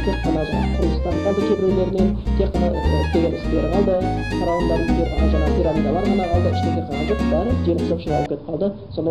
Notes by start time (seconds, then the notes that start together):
Already playing: A#1 D#3 F#3 C#4 D#4 A#4
0.03 A#5
0.13 G#5
0.23 D#3 F#3 C#4 D#4 A#4 F#5
0.39 G#5
0.52 C2 C3 G3 A#3 D#4 G4 A5
0.64 F5
0.74 D5
0.82 C3 G3 A#3 D#4 G4 A#4
0.99 C5
1.10 F2 F3 C4 D#4 A4 D5
1.39 F3 C4 D#4 A4
1.68 A#1 F3 G#3 C#4 F4 A#4
1.98 A#1 F3 G#3 C#4 F4 A#4
2.25 B1 F3 G#3 C#4 F4 A#4
2.54 C#2 F3 G#3 C#4 F4 A#4
2.74 A5
2.83 D#2 D#3 A#3 C#4 G4 A#4 A#5
3.04 G#5
3.13 D#3 A#3 C#4 G4 A#4 F5
3.33 D5
3.43 A#1 D#3 A#3 C#4 G4 A#4 D#5
3.72 D#3 A#3 C#4 G4 A#4
4.00 G#1 D#3 F#3 B3 D#4 G#4 F#5
4.20 G#5
4.30 D#3 F#3 B3 D#4 G#4 A#5
4.48 B5
4.59 A#1 D#3 F#3 B3 D#4 G#4 A#5
4.76 G#5
4.88 B1 D#3 F#3 B3 D#4 G#4 F#5
5.06 F5
5.17 C#2 C#3 G#3 B3 F4 G#4 D#5
5.34 C#5
5.46 C#3 G#3 B3 F4 G#4 A#4
5.64 A4
5.75 G#1 C#3 G#3 B3 F4 G#4
5.94 C#5
6.05 C#3 G#3 B3 F4 G#4 F5
6.24 D5
6.33 F#2 C#3 F3 A#3 C#4 F#4 D#5
6.53 F#5
6.62 C#3 F3 A#3 C#4 F#4
6.91 C#2 C#3 F3 A#3 C#4 F#4 F5
7.10 C#5
7.19 C#3 F3 A#3 C#4 F#4
7.49 F2 F3 B3 D#4 G#4
7.78 F3 B3 D#4 G#4
8.07 D2 D3 A3 C4 F#4 A4 F#5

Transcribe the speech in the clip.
тек қана жаңағы құрылыстар қалды кейбіреулерінен тек қана істеген істері қалды. Фараондардың жаңағы пирамидалар ғана қалды ештеңе қалған жоқ бәрі жел құсап ұшырып алып кетіп қалды сонда